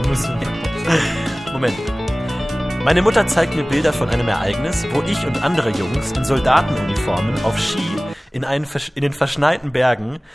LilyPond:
<<
  \new Staff \with { instrumentName = "Clean electric guitar" } { \time 5/4 \key a \major \tempo 4 = 148 b'16 cis''16 e''16 cis''16 d''8 cis''16 gis'16 b'16 cis''16 e''16 cis''16 e''16 gis''16 e''16 cis''16 a'16 gis'16 cis''16 a'16 | d''8 b'16 d''8 d''8 b'16 fis'16 d''16 cis''16 b'16 d''8 a'16 gis'16 b'16 cis''16 d''16 b'16 | b'16 cis''16 e''16 cis''16 d''8 cis''16 gis'16 b'16 cis''16 e''16 cis''16 e''16 gis''16 e''16 cis''16 a'16 gis'16 cis''16 a'16 | e''8 b'16 d''8 d''8 b'16 fis'16 d''16 cis''16 b'16 d''8 a'16 gis'16 b'16 cis''16 d''16 b'16 | }
  \new Staff \with { instrumentName = "Clean electric guitar" } { \clef bass \time 5/4 \key a \major << { <e gis cis' gis'>4 b16 cis'16 fis'8 cis'8 gis'8 gis2 | r4 d'8 fis'8 d'8 fis'8 a2 | <e gis cis' gis'>4 cis'8 fis'8 cis'8 gis'8 gis2 | r4 d'8 e'8 d'8 gis'8 gis2 | } \\ { a,8 e2. e8 a,8 e8 | b,8 d2. d8 cis8 b,8 | a,8 e2. e8 b,8 a,8 | gis,8 e2. e8 gis,8 e8 | } >> }
  \new Staff \with { instrumentName = "Fingered electric bass" } { \clef bass \time 5/4 \key a \major a,,4. a,,2 r4 a,8 | b,,4 b,,4 b,,2 b,,8 a,,8 | a,,4. a,,2 r4 a,8 | gis,,4 gis,,4 gis,,2 r4 | }
  \new DrumStaff \with { instrumentName = "Drums" } \drummode { \time 5/4 <hh bd>8 hh8 hh8 <hh bd>8 hh8 <hh sn>8 <hh sn>8 hh8 <hh sn>8 <hh bd>8 | <hh bd>8 hh8 hh8 hh8 <hh bd>8 hh8 <hh sn>8 hh8 <hh sn>8 hh8 | <hh bd>8 hh8 hh8 <hh bd>8 hh8 hh8 <hh sn>8 hh8 <hh sn>8 <hh bd>8 | <hh bd>8 hh8 hh8 hh8 <hh bd>8 hh8 <hh sn>8 hh8 <hh sn>8 hh8 | }
>>